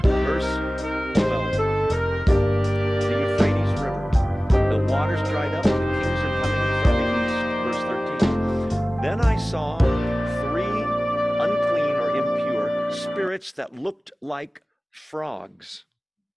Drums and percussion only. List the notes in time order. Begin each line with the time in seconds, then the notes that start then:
0.04 kick, crash
0.42 closed hi-hat
0.78 closed hi-hat
1.15 snare, closed hi-hat
1.53 closed hi-hat
1.90 closed hi-hat
2.27 kick, closed hi-hat
2.64 closed hi-hat
3.01 closed hi-hat
3.38 snare, closed hi-hat
3.77 closed hi-hat
4.13 kick, closed hi-hat
4.50 kick, closed hi-hat
4.88 closed hi-hat
5.25 closed hi-hat
5.63 snare, closed hi-hat
6.03 closed hi-hat
6.43 closed hi-hat
6.85 kick, closed hi-hat
7.28 closed hi-hat
7.72 closed hi-hat
8.19 snare, closed hi-hat
8.70 closed hi-hat
9.23 kick, closed hi-hat
9.80 kick, crash